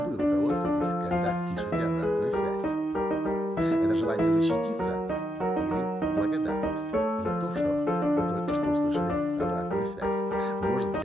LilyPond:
\new Staff \with { instrumentName = "Grand piano" } { \time 4/4 \key ees \lydian \tempo 4 = 196 r8 <d d' d''>4 <f f' a'>8 <d d' d''>8 <f f' a'>4 <f f' f''>8 | <f f' f''>4 <aes aes' c''>8 <e e' e''>4 <gis gis' b'>4 <g g' bes'>8~ | <g g' bes'>8 <ees ees' ees''>4 <g g' bes'>8 <ees ees' ees''>8 <g g' bes'>4 <e e' e''>8 | <e e' e''>4 <gis gis' b'>8 <e e' e''>4 <bes bes' des''>4 <ges ges' bes'>8~ |
<ges ges' bes'>8 <ees ees' ees''>4 <ges ges' bes'>8 <ees ees' ees''>8 <ges ges' bes'>4 <ees ees' ees''>8 | <ees ees' ees''>4 <g g' bes'>8 <ees ees' ees''>4 <a a' cis''>4 <f f' a'>8~ | <f f' a'>8 <d d' d''>4 <f f' a'>8 <d d' d''>8 <f f' a'>4 <d d' d''>8 | <d d' d''>4 <f f' a'>8 <d d' d''>4 <f f' a'>4 <g g' bes'>8 |
r8 <g g' bes'>4 <g g' bes'>4 <g g' bes'>4 <ees ees' ees''>8 | }